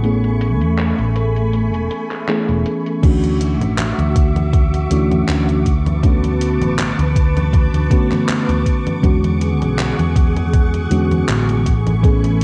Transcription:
0.00 0.61 A1 medium
0.00 1.86 E3 medium
0.00 3.00 A3 medium
0.00 1.86 A3 medium
0.00 1.87 B3 medium
0.00 3.00 G#5 medium
0.00 3.00 B5 medium
0.00 3.00 C#6 medium
0.00 closed hi-hat medium
0.04 1.87 C#4 medium
0.04 1.88 G#4 medium
0.24 closed hi-hat soft
0.41 closed hi-hat medium
0.61 0.92 E2 medium
0.61 closed hi-hat soft
0.79 clap loud
0.79 closed hi-hat medium
0.99 1.74 A1 medium
0.99 closed hi-hat soft
1.16 closed hi-hat medium
1.36 closed hi-hat soft
1.53 closed hi-hat medium
1.74 1.88 E1 medium
1.74 closed hi-hat soft
1.91 closed hi-hat medium
2.11 clap soft
2.11 closed hi-hat soft
2.28 2.99 E3 medium
2.28 2.99 A3 medium
2.28 2.99 B3 medium
2.28 3.00 C#4 medium
2.28 3.00 G#4 medium
2.28 clap loud
2.28 closed hi-hat medium
2.49 2.63 E1 medium
2.49 closed hi-hat soft
2.66 closed hi-hat medium
2.86 closed hi-hat soft
3.02 3.61 D2 loud
3.02 4.86 E3 medium
3.02 4.86 A3 medium
3.02 4.87 C#4 medium
3.02 4.87 D4 medium
3.02 5.63 F#4 medium
3.02 4.88 F#4 medium
3.02 5.63 E5 medium
3.02 12.44 C#6 medium
3.02 11.61 D6 medium
3.02 kick loud
3.02 closed hi-hat medium
3.02 crash loud
3.02 high conga soft
3.24 closed hi-hat soft
3.24 high conga soft
3.41 closed hi-hat medium
3.61 3.91 A1 medium
3.61 closed hi-hat soft
3.61 high conga medium
3.78 clap loud
3.78 closed hi-hat medium
3.78 high conga soft
3.98 4.86 D2 loud
3.98 closed hi-hat soft
3.98 high conga soft
4.16 kick loud
4.16 closed hi-hat loud
4.36 closed hi-hat soft
4.36 high conga medium
4.53 kick loud
4.53 closed hi-hat medium
4.53 high conga soft
4.74 closed hi-hat soft
4.74 high conga soft
4.90 5.22 D2 medium
4.90 5.64 E3 medium
4.90 5.64 A3 medium
4.90 5.64 C#4 medium
4.90 5.64 D4 medium
4.90 5.64 F#4 medium
4.90 closed hi-hat loud
5.11 closed hi-hat soft
5.11 high conga medium
5.28 6.61 D2 medium
5.28 clap loud
5.28 closed hi-hat medium
5.28 high conga soft
5.49 closed hi-hat soft
5.49 high conga soft
5.66 9.00 B4 medium
5.66 9.00 A5 medium
5.66 kick medium
5.66 closed hi-hat loud
5.86 closed hi-hat soft
5.86 high conga medium
6.02 7.86 D3 medium
6.02 7.86 A3 medium
6.02 7.87 B3 medium
6.02 7.87 C#4 medium
6.02 7.88 F#4 medium
6.02 kick loud
6.02 closed hi-hat medium
6.02 high conga soft
6.24 closed hi-hat soft
6.24 high conga soft
6.41 closed hi-hat loud
6.61 6.92 A1 medium
6.61 closed hi-hat soft
6.61 high conga medium
6.79 clap loud
6.79 closed hi-hat medium
6.79 high conga soft
6.99 7.68 D2 loud
6.99 closed hi-hat soft
6.99 high conga soft
7.16 kick loud
7.16 closed hi-hat loud
7.37 closed hi-hat soft
7.37 high conga medium
7.53 kick loud
7.53 closed hi-hat medium
7.53 high conga soft
7.74 7.88 D2 loud
7.74 closed hi-hat soft
7.74 high conga soft
7.89 8.99 D3 medium
7.89 8.99 A3 medium
7.89 8.99 B3 medium
7.89 9.00 C#4 medium
7.89 9.00 F#4 medium
7.89 kick loud
7.89 closed hi-hat loud
8.12 clap soft
8.12 closed hi-hat soft
8.12 high conga medium
8.29 clap loud
8.29 closed hi-hat medium
8.29 high conga soft
8.49 8.63 D2 medium
8.49 closed hi-hat soft
8.49 high conga soft
8.66 kick medium
8.66 closed hi-hat loud
8.87 closed hi-hat soft
8.87 high conga medium
9.02 9.61 E2 loud
9.02 10.86 D3 medium
9.02 10.86 G#3 medium
9.02 10.87 B3 medium
9.02 10.87 C#4 medium
9.02 10.87 F#4 medium
9.02 11.64 G#4 medium
9.02 11.64 F#5 medium
9.02 kick loud
9.02 closed hi-hat medium
9.02 high conga soft
9.24 closed hi-hat soft
9.24 high conga soft
9.41 closed hi-hat medium
9.61 9.92 B1 medium
9.61 closed hi-hat soft
9.61 high conga medium
9.79 clap loud
9.79 closed hi-hat medium
9.79 high conga soft
9.99 10.86 E2 loud
9.99 closed hi-hat soft
9.99 high conga soft
10.16 kick loud
10.16 closed hi-hat loud
10.37 closed hi-hat soft
10.37 high conga medium
10.53 kick loud
10.53 closed hi-hat medium
10.53 high conga soft
10.74 closed hi-hat soft
10.74 high conga soft
10.90 11.22 E2 medium
10.90 11.63 D3 medium
10.90 11.64 G#3 medium
10.90 11.64 B3 medium
10.90 11.64 C#4 medium
10.90 11.64 F#4 medium
10.90 closed hi-hat medium
11.11 closed hi-hat soft
11.11 high conga medium
11.28 12.44 A1 loud
11.28 clap loud
11.28 closed hi-hat medium
11.28 high conga soft
11.49 closed hi-hat soft
11.49 high conga soft
11.66 12.44 A3 medium
11.66 12.44 G#5 medium
11.66 12.44 B5 medium
11.66 kick medium
11.66 closed hi-hat loud
11.87 closed hi-hat soft
11.87 high conga medium
12.01 12.44 E3 medium
12.01 12.44 A3 medium
12.01 12.44 B3 medium
12.01 12.44 C#4 medium
12.01 12.44 G#4 medium
12.01 kick loud
12.01 closed hi-hat medium
12.01 high conga soft
12.24 closed hi-hat soft
12.24 high conga soft

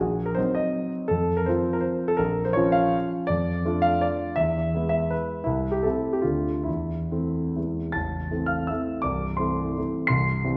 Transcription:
0.00 0.37 A#1 medium
0.00 0.26 G#4 medium
0.26 0.36 A#4 medium
0.35 1.06 F#3 soft
0.35 1.07 C4 soft
0.35 1.07 D#4 soft
0.35 0.55 C5 medium
0.55 0.92 D#5 medium
1.08 1.47 F2 medium
1.08 1.37 A4 medium
1.37 1.47 A#4 medium
1.46 2.17 F3 soft
1.46 2.16 C4 soft
1.46 2.17 F4 soft
1.46 1.75 C5 medium
1.73 1.83 A#4 medium
1.81 2.09 C5 medium
2.08 2.19 A4 medium
2.17 2.56 A#1 medium
2.17 2.46 A#4 medium
2.45 2.56 C5 medium
2.53 3.25 F3 soft
2.53 3.25 C#4 soft
2.53 3.25 F4 medium
2.53 2.74 C#5 medium
2.72 3.10 F5 medium
3.27 3.65 F2 medium
3.27 3.84 D5 medium
3.65 4.34 A3 medium
3.65 4.35 D4 soft
3.65 4.34 F4 medium
3.82 4.02 F5 medium
4.01 4.37 D5 medium
4.36 4.73 E2 medium
4.36 4.88 E5 medium
4.74 5.43 G#3 soft
4.74 5.43 B3 soft
4.74 5.42 E4 medium
4.89 5.10 E5 medium
5.10 5.46 B4 medium
5.44 5.83 C2 soft
5.44 5.73 E4 medium
5.72 5.83 G4 medium
5.83 6.22 A3 soft
5.83 6.22 C4 soft
5.83 6.22 E4 soft
5.83 6.14 A4 medium
6.13 6.24 G4 medium
6.22 6.65 D2 soft
6.22 6.62 A3 soft
6.22 6.63 D4 soft
6.22 6.65 F4 medium
6.64 7.11 E2 soft
6.64 7.55 E4 medium
7.11 7.52 E3 soft
7.11 7.52 A3 soft
7.11 7.52 C4 soft
7.56 7.95 E2 soft
7.56 7.92 E3 soft
7.56 7.92 G#3 soft
7.56 7.92 B3 soft
7.92 8.31 A0 soft
7.92 8.31 A1 soft
7.92 8.46 A5 soft
7.92 8.50 A6 medium
8.31 8.65 E3 soft
8.31 8.66 A3 soft
8.31 8.66 C4 soft
8.46 8.66 F5 soft
8.46 8.67 F6 medium
8.67 9.01 E3 soft
8.67 9.02 A3 soft
8.67 9.01 C4 soft
8.67 9.02 E5 soft
8.67 9.04 E6 medium
9.02 9.40 C1 soft
9.02 9.40 C2 soft
9.02 9.38 D5 soft
9.02 9.39 D6 medium
9.37 9.73 E3 soft
9.37 9.73 A3 soft
9.37 9.73 C4 soft
9.37 10.05 C5 soft
9.37 10.07 C6 medium
9.77 10.07 E3 soft
9.77 10.07 A3 soft
9.77 10.08 C4 soft
10.07 10.43 C1 soft
10.07 10.43 C2 soft
10.07 10.57 C6 medium
10.07 10.57 C7 medium
10.44 10.57 E3 soft
10.44 10.57 G3 soft
10.44 10.57 C4 soft

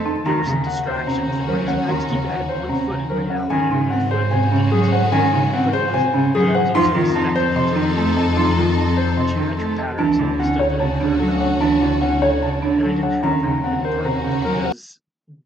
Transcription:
0.00 0.14 F2 medium
0.00 0.12 A4 medium
0.00 0.12 D#5 medium
0.06 0.25 D#4 medium
0.06 0.32 A5 medium
0.25 3.38 D#2 medium
0.25 0.41 D#3 medium
0.25 3.26 C#4 medium
0.25 0.52 D#4 medium
0.25 3.26 F#4 medium
0.25 0.52 A#5 medium
0.46 0.61 C#3 medium
0.67 0.93 F#5 medium
0.87 1.13 C5 medium
1.07 1.22 C3 medium
1.07 1.33 C#4 medium
1.07 1.33 A#5 medium
1.27 1.42 C#3 medium
1.47 1.63 F#3 medium
1.47 1.74 A#4 medium
1.47 1.74 C5 medium
1.68 1.94 C#4 medium
1.68 1.94 F#5 medium
1.88 2.03 D#3 medium
1.88 2.14 D#4 medium
1.88 2.14 A#5 medium
2.08 2.23 C#3 medium
2.29 2.55 F#5 medium
2.49 2.75 C5 medium
2.69 2.84 C3 medium
2.69 2.95 C#4 medium
2.69 2.96 A#5 medium
2.89 3.04 C#3 medium
3.10 3.25 F#3 medium
3.10 3.36 A#4 medium
3.10 3.36 C5 medium
3.30 3.49 C#4 medium
3.30 3.56 F#5 medium
3.50 6.62 G#2 medium
3.50 3.65 D#3 medium
3.50 3.77 C#4 medium
3.50 6.50 C#4 medium
3.50 6.50 F#4 medium
3.50 3.77 G#5 medium
3.71 3.86 C#3 medium
3.71 3.97 D#4 medium
3.90 4.06 C4 medium
3.90 4.17 F#5 medium
4.11 4.37 G#4 medium
4.11 4.37 C5 medium
4.31 4.46 C3 medium
4.31 4.58 C5 medium
4.31 4.58 G#5 medium
4.51 4.67 C#3 medium
4.51 4.78 C#4 loud
4.72 4.87 F#3 loud
4.72 4.98 G#4 medium
4.92 5.19 C5 medium
4.92 5.18 F#5 medium
5.12 5.27 D#3 medium
5.12 5.39 C#4 loud
5.12 5.39 G#5 loud
5.32 5.48 C#3 medium
5.32 5.59 D#4 medium
5.53 5.68 C4 medium
5.53 5.79 F#5 medium
5.73 6.00 G#4 medium
5.73 6.00 C5 loud
5.93 6.09 C3 medium
5.93 6.20 C5 medium
5.93 6.20 G#5 medium
6.14 6.29 C#3 medium
6.14 6.40 C#4 loud
6.34 6.49 F#3 loud
6.34 6.61 G#4 loud
6.54 6.81 C5 medium
6.54 6.81 F#5 medium
6.74 9.87 F2 medium
6.74 6.90 F3 loud
6.74 9.75 D#4 medium
6.74 7.01 D#4 loud
6.74 9.75 A4 loud
6.74 7.01 C6 loud
6.95 7.10 D#3 medium
6.95 7.21 F4 medium
7.15 7.30 D#4 medium
7.15 7.41 A5 medium
7.35 7.62 C5 medium
7.35 7.62 C5 loud
7.55 7.70 C3 medium
7.55 7.82 D#5 medium
7.55 7.82 C6 medium
7.75 7.91 D#3 medium
7.75 8.02 D#4 medium
7.96 8.11 A3 medium
7.96 8.22 A4 medium
8.16 8.43 D#5 medium
8.16 8.43 A5 medium
8.36 8.52 F3 medium
8.36 8.63 D#4 medium
8.36 8.63 C6 medium
8.56 8.72 D#3 medium
8.56 8.83 F4 medium
8.77 8.92 D#4 medium
8.77 9.04 A5 medium
8.97 9.24 C5 medium
9.17 9.33 C3 medium
9.17 9.44 D#5 medium
9.17 9.44 C6 medium
9.38 9.53 D#3 medium
9.38 9.64 D#4 medium
9.58 9.73 A3 medium
9.58 9.84 A4 medium
9.78 10.05 D#5 medium
9.78 9.97 A5 medium
9.98 13.11 D2 medium
9.98 10.14 E3 medium
9.98 12.99 C#4 medium
9.98 10.25 D4 medium
9.98 12.99 F#4 medium
9.98 10.25 A5 medium
10.19 10.34 D3 medium
10.19 10.45 E4 medium
10.39 10.54 C#4 medium
10.39 10.66 F#5 medium
10.59 10.86 A4 medium
10.59 10.86 C#5 medium
10.80 10.95 C#3 medium
10.80 11.06 C#5 medium
10.80 11.06 A5 medium
11.00 11.15 D3 medium
11.00 11.27 D4 medium
11.20 11.35 F#3 medium
11.20 11.46 A4 medium
11.40 11.67 C#5 medium
11.40 11.67 F#5 medium
11.60 11.76 E3 medium
11.60 11.87 D4 medium
11.60 11.87 A5 medium
11.81 11.96 D3 medium
11.81 12.08 E4 medium
12.01 12.17 C#4 medium
12.01 12.28 F#5 medium
12.22 12.48 A4 medium
12.22 12.48 C#5 medium
12.42 12.57 C#3 medium
12.42 12.68 C#5 medium
12.42 12.69 A5 medium
12.62 12.77 D3 medium
12.62 12.89 D4 medium
12.83 12.98 F#3 medium
12.83 13.09 A4 medium
13.03 13.29 C#5 medium
13.03 13.29 F#5 medium
13.23 14.72 D#2 medium
13.23 13.38 D#3 medium
13.23 13.49 C#4 medium
13.23 14.72 C#4 medium
13.23 14.72 F#4 medium
13.23 13.50 A#5 medium
13.43 13.59 C#3 medium
13.43 13.70 D#4 medium
13.64 13.79 C4 medium
13.64 13.90 F#5 medium
13.84 14.10 A#4 medium
13.84 14.10 C5 medium
14.04 14.19 C3 medium
14.04 14.31 C5 medium
14.04 14.31 A#5 medium
14.24 14.40 C#3 medium
14.24 14.51 C#4 medium
14.45 14.60 F#3 medium
14.45 14.71 A#4 medium
14.65 14.72 C5 medium
14.65 14.72 F#5 medium

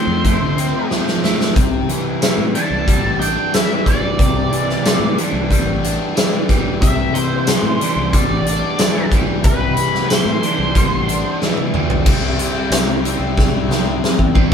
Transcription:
0.00 0.89 F3 medium
0.00 0.24 A3 medium
0.00 0.57 C4 medium
0.00 0.87 C5 medium
0.07 0.38 F2 medium
0.24 1.22 A3 medium
0.24 kick medium
0.24 closed hi-hat medium
0.40 0.71 D2 medium
0.57 2.54 C4 medium
0.57 closed hi-hat medium
0.90 1.56 F3 medium
0.90 snare medium
1.08 snare soft
1.24 1.56 A3 medium
1.24 snare medium
1.41 snare medium
1.56 1.87 C2 medium
1.56 3.24 C3 medium
1.56 kick medium
1.56 closed hi-hat medium
1.89 2.35 C3 medium
1.89 2.21 E3 medium
1.89 closed hi-hat medium
2.22 3.53 E3 medium
2.22 2.87 G3 medium
2.22 snare medium
2.22 closed hi-hat medium
2.22 tambourine loud
2.38 2.53 A2 medium
2.55 3.53 E3 medium
2.55 3.20 D4 medium
2.55 3.20 A5 medium
2.55 closed hi-hat medium
2.70 3.01 C2 medium
2.87 3.86 G3 medium
2.87 kick medium
2.87 closed hi-hat medium
3.04 3.34 A1 medium
3.20 4.88 D4 medium
3.20 3.54 G5 medium
3.20 closed hi-hat medium
3.53 4.52 E3 medium
3.53 3.86 E5 medium
3.53 snare loud
3.53 closed hi-hat medium
3.53 tambourine loud
3.86 5.50 G3 medium
3.86 5.14 D5 medium
3.86 kick medium
3.86 closed hi-hat medium
4.19 4.49 C2 medium
4.19 5.86 C3 medium
4.19 kick medium
4.19 closed hi-hat medium
4.50 4.97 C3 medium
4.50 4.84 E3 medium
4.50 closed hi-hat soft
4.70 snare soft
4.85 6.15 E3 medium
4.85 5.51 G3 medium
4.85 snare loud
4.85 closed hi-hat medium
4.85 tambourine medium
5.00 5.16 A2 medium
5.17 6.16 E3 medium
5.17 5.82 D4 medium
5.17 closed hi-hat medium
5.33 5.64 C2 medium
5.51 6.48 G3 medium
5.51 kick medium
5.51 closed hi-hat medium
5.66 5.97 A1 medium
5.83 7.50 D4 medium
5.83 closed hi-hat medium
6.15 7.14 E3 medium
6.15 snare loud
6.15 closed hi-hat medium
6.15 tambourine loud
6.48 8.12 G3 medium
6.48 kick medium
6.48 closed hi-hat medium
6.81 7.12 C2 medium
6.81 8.49 C3 medium
6.81 7.16 E5 loud
6.81 kick loud
6.81 closed hi-hat medium
7.13 7.60 C3 medium
7.13 7.47 E3 medium
7.13 8.09 C5 medium
7.13 closed hi-hat medium
7.47 8.77 E3 medium
7.47 8.13 G3 medium
7.47 snare loud
7.47 closed hi-hat medium
7.47 tambourine loud
7.63 7.79 A2 medium
7.80 8.79 E3 medium
7.80 8.46 D4 medium
7.80 closed hi-hat medium
7.96 8.27 C2 medium
8.13 9.10 G3 medium
8.13 9.09 D5 medium
8.13 kick medium
8.13 closed hi-hat medium
8.29 8.60 A1 medium
8.46 10.10 D4 medium
8.46 closed hi-hat medium
8.78 9.76 E3 medium
8.78 snare loud
8.78 closed hi-hat medium
8.78 tambourine loud
9.11 10.74 G3 medium
9.11 kick medium
9.11 closed hi-hat medium
9.43 9.75 C2 medium
9.43 11.08 C3 medium
9.43 10.09 B4 loud
9.43 kick loud
9.43 closed hi-hat medium
9.76 10.23 C3 medium
9.76 10.08 E3 medium
9.76 closed hi-hat medium
9.95 snare soft
10.09 11.40 E3 medium
10.09 10.74 G3 medium
10.09 11.37 C5 loud
10.09 snare medium
10.09 closed hi-hat medium
10.09 tambourine loud
10.25 10.41 A2 medium
10.42 11.40 E3 medium
10.42 11.07 D4 medium
10.42 closed hi-hat medium
10.59 10.89 C2 medium
10.75 11.73 G3 medium
10.75 kick medium
10.75 closed hi-hat medium
10.91 11.22 A1 medium
11.08 12.06 D4 medium
11.08 closed hi-hat medium
11.42 12.06 E3 medium
11.42 snare medium
11.57 high tom medium
11.74 12.07 G3 medium
11.74 mid tom medium
11.90 floor tom medium
12.06 12.37 C2 medium
12.06 13.03 C3 medium
12.06 13.03 G3 loud
12.06 13.04 C4 medium
12.06 kick medium
12.06 crash medium
12.10 13.03 E4 loud
12.39 closed hi-hat medium
12.70 13.17 C2 medium
12.70 snare loud
12.70 closed hi-hat medium
12.70 tambourine medium
13.04 14.53 C3 medium
13.04 14.53 G3 medium
13.04 14.53 C4 medium
13.04 14.53 E4 medium
13.04 closed hi-hat medium
13.19 13.66 C2 medium
13.38 kick medium
13.38 snare medium
13.69 14.00 C2 medium
13.69 snare medium
14.04 snare medium
14.19 14.53 E2 medium
14.19 kick medium
14.35 14.53 C3 medium
14.35 14.53 G3 medium
14.35 14.53 C4 medium
14.35 kick medium

